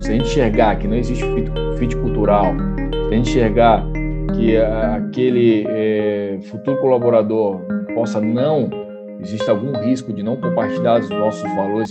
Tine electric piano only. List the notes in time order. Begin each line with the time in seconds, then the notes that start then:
0.05 C#4
0.20 A#4
0.54 D#4
1.22 G4
1.56 A#4
2.25 G3
2.44 C#4
2.59 G3
2.78 C#4
2.93 A#4
3.27 D#4
3.95 D#4
4.29 G3
4.48 D#4
4.82 A#3
4.97 G#3
5.16 D#4
5.31 G#3
5.50 D#4
5.65 D#5
5.99 G#4
6.68 C5
7.02 D#5
7.70 G#3
7.89 D#4
8.04 G#3
8.23 D#4
8.38 D#5
8.72 G#4
9.40 C5
9.74 D#5
10.43 F3
10.62 C4
10.77 F3
10.96 C4
11.11 G#4
11.45 D#4